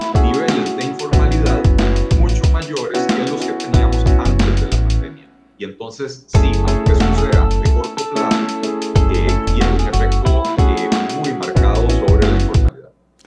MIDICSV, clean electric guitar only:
0, 0, Header, 1, 2, 480
1, 0, Start_track
1, 0, Key_signature, 3, "minor"
1, 0, Tempo, 652174
1, 831, Time_signature, 4, 2, 24, 8
1, 9337, End_track
2, 0, Start_track
2, 0, Title_t, "Clean electric guitar"
2, 0, Program_c, 0, 27
2, 0, Note_on_c, 0, 64, 87
2, 83, Note_off_c, 0, 64, 0
2, 111, Note_on_c, 0, 66, 88
2, 802, Note_off_c, 0, 66, 0
2, 4673, Note_on_c, 0, 69, 110
2, 5123, Note_off_c, 0, 69, 0
2, 5160, Note_on_c, 0, 66, 78
2, 5276, Note_off_c, 0, 66, 0
2, 5279, Note_on_c, 0, 68, 92
2, 5377, Note_off_c, 0, 68, 0
2, 5397, Note_on_c, 0, 69, 81
2, 5845, Note_off_c, 0, 69, 0
2, 5866, Note_on_c, 0, 69, 80
2, 6559, Note_off_c, 0, 69, 0
2, 6592, Note_on_c, 0, 69, 110
2, 7043, Note_off_c, 0, 69, 0
2, 7070, Note_on_c, 0, 66, 80
2, 7191, Note_off_c, 0, 66, 0
2, 7208, Note_on_c, 0, 68, 79
2, 7302, Note_off_c, 0, 68, 0
2, 7307, Note_on_c, 0, 66, 77
2, 7525, Note_off_c, 0, 66, 0
2, 7544, Note_on_c, 0, 64, 87
2, 7763, Note_off_c, 0, 64, 0
2, 7791, Note_on_c, 0, 66, 87
2, 8482, Note_off_c, 0, 66, 0
2, 9337, End_track
0, 0, End_of_file